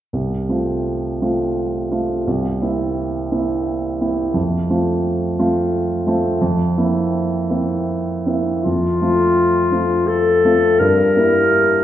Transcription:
0.13 grand piano C2
0.49 grand piano A3 C4 F4
1.22 grand piano A3 C4 F4
1.91 grand piano A3 C4 F4
2.27 grand piano C2
2.62 grand piano A#3 C4 E4
3.32 grand piano A#3 C4 E4
4.01 grand piano A#3 C4 E4
4.34 grand piano F2
4.70 grand piano A3 C4 F4
5.39 grand piano A3 C4 F4
6.07 grand piano A3 C4 F4
6.41 grand piano F2
6.78 grand piano A#3 C4 E4
7.50 grand piano A#3 C4 E4
8.26 grand piano A#3 C4 E4
8.62 grand piano F2, clarinet F4
9.02 grand piano A3 C4 F4
9.72 grand piano A3 C4 F4
10.07 clarinet A4
10.45 grand piano A3 C4 F4
10.79 grand piano G2, clarinet A#4
11.16 grand piano G3 A#3 E4

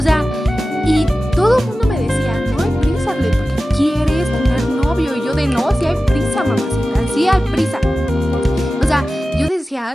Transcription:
Already playing: string section D3 G#3, tine electric piano G#3 C4 D4
0.07 fingered electric bass A#1, tine electric piano G#3 A#3 D4 F#4, string section A#3 F#4, alto saxophone D5, kick, closed hi-hat, shaker
0.21 shaker
0.34 closed hi-hat
0.46 fingered electric bass A#1, alto saxophone F#5, kick, shaker
0.57 tine electric piano G#3 C#4 D4 F#4, snare, closed hi-hat, shaker
0.71 shaker
0.83 fingered electric bass G#1, open hi-hat
0.96 alto saxophone E5, shaker
1.08 fingered electric bass B1, alto saxophone D5, kick, closed hi-hat, shaker
1.22 shaker
1.32 fingered electric bass A#1, kick, closed hi-hat, shaker
1.46 shaker
1.57 fingered electric bass A#2, snare, closed hi-hat, shaker
1.71 shaker
1.82 fingered electric bass G1, string section D3 G3 C4 F4, tine electric piano G3 C4 D4 E4, kick, closed hi-hat
1.90 tine electric piano F4
1.96 fingered electric bass F1, shaker
2.08 fingered electric bass G1, alto saxophone C5, closed hi-hat, shaker
2.21 shaker
2.34 alto saxophone C5, closed hi-hat
2.46 fingered electric bass G1, snare, shaker
2.52 alto saxophone A4
2.57 fingered electric bass F1, tine electric piano G3 C4 D4 F4, alto saxophone A#4, snare, closed hi-hat, shaker
2.70 shaker
2.83 fingered electric bass F1, kick, closed hi-hat
2.96 alto saxophone C5, shaker
3.08 closed hi-hat, shaker
3.20 fingered electric bass F2, shaker
3.33 fingered electric bass G1, kick, closed hi-hat, shaker
3.46 fingered electric bass C2, shaker
3.57 alto saxophone D5, snare, closed hi-hat, shaker
3.70 fingered electric bass G2, kick, shaker
3.83 open hi-hat
3.95 fingered electric bass A#1, shaker
4.07 fingered electric bass C2, string section C3 D#3 A#3 D5, tine electric piano A#3 D4 D#4 G4, alto saxophone C5, kick, crash, shaker
4.20 shaker
4.32 tine electric piano A#3 D4 D#4 A#4, snare, ride
4.45 fingered electric bass A#1, kick, snare, shaker
4.58 alto saxophone A#4, snare, ride, shaker
4.70 shaker
4.83 fingered electric bass C2, kick, ride, shaker
4.95 shaker
5.07 alto saxophone A#4, ride, shaker
5.21 shaker
5.33 fingered electric bass D2, ride
5.45 alto saxophone G4, shaker
5.57 alto saxophone D5, snare, ride, shaker
5.70 fingered electric bass A#1, kick, shaker
5.83 fingered electric bass F1, ride
5.95 fingered electric bass G1, shaker
6.07 fingered electric bass G#1, string section G#3 G4, tine electric piano A#3 C4 D#4 G4, alto saxophone C5, kick, ride, shaker
6.20 shaker
6.33 tine electric piano A#3 C4 D#4 G4, snare, ride
6.45 fingered electric bass G#2, snare, shaker
6.57 alto saxophone A#4, snare, ride, shaker
6.70 fingered electric bass G#1, shaker
6.82 ride, shaker
6.95 fingered electric bass A#1, kick, shaker
7.08 alto saxophone A#4, ride, shaker
7.21 shaker
7.32 fingered electric bass G#1, kick, ride
7.45 alto saxophone G4, shaker
7.57 fingered electric bass G#2, alto saxophone C5, snare, ride, shaker
7.71 shaker
7.83 fingered electric bass D#2, string section D#3 G3 C4 F4, tine electric piano A#3 C4 F4 G4, kick, ride
7.96 fingered electric bass D2, shaker
8.08 fingered electric bass D#2, alto saxophone A#4, ride, shaker
8.21 shaker
8.32 tine electric piano A#3 C4 F4 G4, ride
8.45 fingered electric bass C2, kick, snare, shaker
8.57 alto saxophone A#4, snare, ride, shaker
8.71 shaker
8.82 fingered electric bass D2, alto saxophone C5, kick, ride, shaker
8.96 shaker
9.01 alto saxophone D5
9.08 alto saxophone D#5, ride, shaker
9.22 shaker
9.32 fingered electric bass D#2, ride

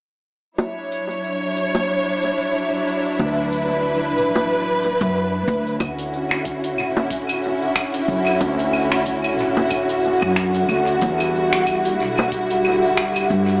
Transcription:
0.58 string section F#3 D4 E4 C#5, high bongo, cabasa
0.92 cabasa
1.10 cabasa
1.24 cabasa
1.57 cabasa
1.75 high bongo, cabasa
1.89 cabasa
2.22 cabasa
2.40 cabasa
2.54 cabasa
2.87 cabasa
3.06 cabasa
3.19 upright bass D2, string section B4, high bongo, cabasa
3.52 cabasa
3.71 cabasa
3.85 cabasa
4.17 upright bass A1, cabasa
4.35 high bongo, cabasa
4.51 cabasa
4.83 cabasa
5.01 upright bass F#2, cabasa
5.16 cabasa
5.48 upright bass D2, cabasa
5.67 cabasa
5.80 upright bass D2, string section D3 C#4 E4 F#4, kick, open hi-hat, high bongo, cabasa, claves
5.99 open hi-hat
6.13 cabasa
6.31 finger snap, cabasa, claves
6.45 kick, open hi-hat, cabasa
6.64 open hi-hat
6.78 upright bass A1, cabasa, claves
6.97 high bongo, cabasa
7.10 kick, open hi-hat, cabasa
7.29 open hi-hat, claves
7.44 cabasa
7.62 cabasa
7.76 finger snap, kick, open hi-hat, cabasa, claves
7.94 open hi-hat
8.08 upright bass F#2, cabasa
8.26 open hi-hat, cabasa, claves
8.41 upright bass D2, kick, open hi-hat, high bongo, cabasa
8.59 open hi-hat
8.73 cabasa, claves
8.92 finger snap, cabasa
9.06 kick, open hi-hat, cabasa
9.24 open hi-hat, claves
9.39 upright bass A1, cabasa
9.57 high bongo, cabasa
9.71 kick, open hi-hat, cabasa, claves
9.89 open hi-hat
10.04 cabasa
10.22 upright bass F#2, cabasa, claves
10.36 finger snap, kick, open hi-hat, cabasa
10.55 open hi-hat
10.69 upright bass D2, cabasa, claves
10.87 open hi-hat, cabasa
11.01 upright bass E2, string section G3 E4, kick, open hi-hat, high bongo, cabasa
11.20 open hi-hat, claves
11.35 cabasa
11.53 finger snap, cabasa
11.67 kick, open hi-hat, cabasa, claves
11.85 open hi-hat
11.99 upright bass B1, cabasa
12.18 high bongo, cabasa, claves
12.32 kick, open hi-hat, cabasa
12.51 open hi-hat
12.65 cabasa, claves
12.84 cabasa
12.97 finger snap, kick, open hi-hat, cabasa
13.16 open hi-hat, claves
13.30 upright bass G2, cabasa
13.49 open hi-hat, cabasa

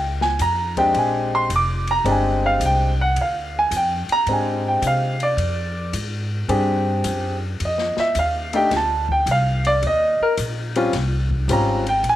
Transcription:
Already playing: upright bass C#2, grand piano G5
0.21 grand piano G#5, snare
0.39 upright bass F2, grand piano A#5, hi-hat pedal, ride
0.77 grand piano G#3 C4 D4 G4 G5, kick, ride
0.94 upright bass A#1, ride
0.99 grand piano G#5
1.35 grand piano C6
1.50 upright bass F1, hi-hat pedal, ride
1.56 grand piano D6
1.87 grand piano A#5, ride
2.04 upright bass G1, grand piano G#3 C4 D4 G4, ride
2.11 grand piano G#5
2.46 grand piano F5
2.60 upright bass C2, hi-hat pedal, ride
2.66 grand piano G5
3.01 grand piano F#5
3.16 upright bass D2, ride
3.21 grand piano F5
3.59 grand piano G#5
3.71 upright bass F2, hi-hat pedal, ride
3.76 grand piano G5
4.08 muted upright bass stroke, ride
4.12 grand piano A#5
4.26 upright bass G#2, grand piano G#3 C4 D4 G4, ride
4.33 grand piano G#5
4.68 grand piano G5
4.82 upright bass C3, hi-hat pedal, ride
4.87 grand piano F5
5.20 grand piano D5, ride
5.37 upright bass F2, ride
5.93 upright bass G#2, hi-hat pedal, ride
6.48 upright bass G2, grand piano C4 D4 G4 G#4, ride
7.04 upright bass F#2, hi-hat pedal, ride
7.60 upright bass F2, ride
7.65 grand piano D#5
7.78 snare
7.97 grand piano E5, muted upright bass stroke, snare
8.15 upright bass D#2, grand piano F5, hi-hat pedal, ride
8.53 grand piano A3 D4 D#4 G4 G5, ride
8.71 upright bass D2, snare, ride
8.76 grand piano A5
9.09 grand piano G5, kick
9.26 upright bass C2, hi-hat pedal, ride
9.31 grand piano F5
9.65 grand piano D5, ride
9.82 upright bass D#2, ride
9.87 grand piano D#5
10.20 grand piano A#4, muted upright bass stroke
10.37 upright bass A#1, hi-hat pedal, ride
10.76 grand piano G3 C4 C#4 F4, ride
10.93 upright bass C2, snare, ride
11.31 kick
11.48 upright bass G#1, grand piano G3 C4 C#4 F4, hi-hat pedal, ride
11.53 grand piano A#5
11.87 grand piano G5, ride
12.03 upright bass A#1, ride
12.09 grand piano G#5

